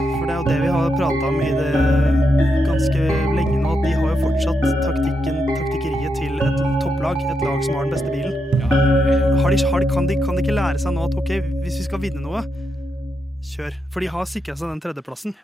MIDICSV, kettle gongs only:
0, 0, Header, 1, 2, 480
1, 0, Start_track
1, 0, Tempo, 638298
1, 1308, Time_signature, 4, 2, 24, 8
1, 1309, Tempo, 677201
1, 2269, Tempo, 742574
1, 2749, Tempo, 794702
1, 3229, Tempo, 855920
1, 3709, Tempo, 924499
1, 4189, Tempo, 1006711
1, 4669, Tempo, 1107011
1, 5149, Tempo, 1160542
1, 7721, End_track
2, 0, Start_track
2, 0, Title_t, "Kettle gongs"
2, 0, Program_c, 0, 14
2, 0, Note_on_c, 0, 37, 105
2, 0, Note_on_c, 0, 61, 81
2, 338, Note_off_c, 0, 37, 0
2, 347, Note_on_c, 0, 49, 55
2, 797, Note_off_c, 0, 61, 0
2, 823, Note_on_c, 0, 62, 42
2, 883, Note_off_c, 0, 62, 0
2, 1305, Note_on_c, 0, 61, 78
2, 1342, Note_on_c, 0, 37, 114
2, 1745, Note_off_c, 0, 49, 0
2, 1771, Note_on_c, 0, 62, 43
2, 1827, Note_off_c, 0, 62, 0
2, 2722, Note_off_c, 0, 61, 0
2, 2747, Note_on_c, 0, 62, 43
2, 2796, Note_off_c, 0, 62, 0
2, 3229, Note_on_c, 0, 61, 70
2, 3709, Note_on_c, 0, 62, 46
2, 3750, Note_off_c, 0, 62, 0
2, 4181, Note_off_c, 0, 37, 0
2, 4190, Note_on_c, 0, 49, 52
2, 4651, Note_off_c, 0, 61, 0
2, 4670, Note_on_c, 0, 62, 37
2, 4705, Note_off_c, 0, 62, 0
2, 5197, Note_on_c, 0, 37, 103
2, 5613, Note_off_c, 0, 49, 0
2, 7001, Note_off_c, 0, 37, 0
2, 7721, End_track
0, 0, End_of_file